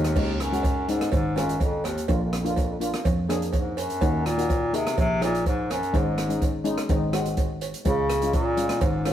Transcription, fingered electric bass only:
0.00 0.14 D#2 medium
1.13 1.96 G#1 medium
2.09 2.92 A#1 medium
3.06 3.89 F2 medium
4.02 4.85 D#2 medium
4.98 5.81 A#1 medium
5.94 6.77 G#1 medium
6.90 7.73 G#1 medium
7.86 8.69 C#2 medium
8.82 9.12 G#1 medium

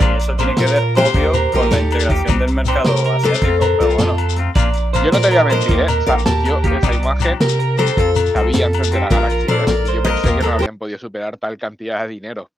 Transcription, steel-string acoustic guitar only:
0.58 0.93 F4 medium
0.58 0.95 A#4 medium
0.97 1.50 G4 medium
0.97 1.55 C5 loud
1.55 1.69 G4 medium
1.55 1.73 A#4 medium
1.71 2.11 D#4 medium
1.71 2.11 G4 medium
2.87 3.21 G4 medium
2.87 3.25 A#4 medium
3.24 3.77 A4 medium
3.24 3.77 C5 loud
3.81 3.99 F4 medium
3.81 3.99 A4 medium
4.00 4.39 C4 medium
4.00 4.40 F4 medium
5.13 5.48 A#4 medium
5.13 5.52 D5 loud
5.52 6.05 A#4 medium
5.52 6.06 D#5 loud
6.06 6.12 A#4 medium
6.06 6.12 D5 medium
6.26 6.66 G4 medium
6.26 6.66 A#4 medium
7.41 7.76 G4 medium
7.41 7.76 A#4 medium
7.79 7.96 A4 medium
7.79 7.99 C5 medium
7.99 8.89 F4 medium
7.99 8.93 A4 medium
9.11 9.46 F4 medium
9.11 9.46 A#4 medium
9.48 9.66 A4 medium
9.48 9.66 C5 loud
9.68 10.03 A#4 medium
9.68 10.04 D5 medium
10.05 10.42 A#4 medium
10.05 10.40 D#5 loud
10.41 10.48 A4 medium
10.41 10.46 C5 medium
10.59 10.66 G4 medium
10.59 10.66 A#4 medium

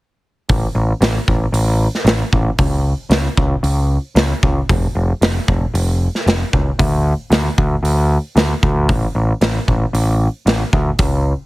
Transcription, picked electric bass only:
0.49 0.66 A1 medium
0.75 0.92 A1 medium
1.01 1.18 A1 medium
1.28 1.45 A1 medium
1.52 1.87 A1 medium
2.04 2.22 A1 medium
2.32 2.49 A1 medium
2.59 2.92 C#2 medium
3.09 3.27 C#2 medium
3.37 3.54 C#2 medium
3.63 3.97 C#2 medium
4.15 4.32 C#2 medium
4.43 4.60 C#2 medium
4.69 4.86 F1 medium
4.95 5.12 F1 medium
5.21 5.38 F1 medium
5.48 5.65 F1 medium
5.74 6.07 F1 medium
6.26 6.43 F1 medium
6.53 6.70 C#2 medium
6.79 7.12 D2 medium
7.30 7.47 D2 medium
7.58 7.75 D2 medium
7.83 8.17 D2 medium
8.36 8.52 D2 medium
8.63 8.90 D2 medium
8.89 9.06 A1 medium
9.15 9.32 A1 medium
9.41 9.58 A1 medium
9.68 9.84 A1 medium
9.93 10.27 A1 medium
10.46 10.63 A1 medium
10.73 10.89 D2 medium
10.99 11.32 C#2 medium

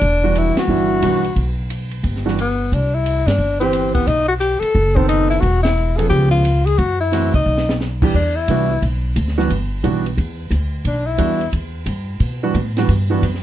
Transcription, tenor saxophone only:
0.00 0.39 D4 medium
0.38 0.58 E4 medium
0.59 1.55 F#4 medium
2.40 2.75 B3 medium
2.74 2.96 D4 medium
2.94 3.28 E4 medium
3.27 3.60 D4 loud
3.60 3.93 C4 medium
3.94 4.09 B3 medium
4.07 4.27 D#4 loud
4.28 4.34 F#4 medium
4.40 4.61 G4 loud
4.60 4.97 A4 loud
4.96 5.08 C4 medium
5.08 5.29 D#4 medium
5.30 5.42 E4 medium
5.40 5.62 F#4 medium
5.63 5.98 E4 medium
5.97 6.09 A4 medium
6.09 6.30 G4 medium
6.31 6.67 F4 medium
6.66 6.80 G#4 medium
6.78 7.00 F#4 medium
7.00 7.32 E4 medium
7.34 7.77 D#4 medium
8.16 8.37 D4 medium
8.36 8.82 E4 loud
10.87 11.07 D4 medium
11.06 11.52 E4 medium

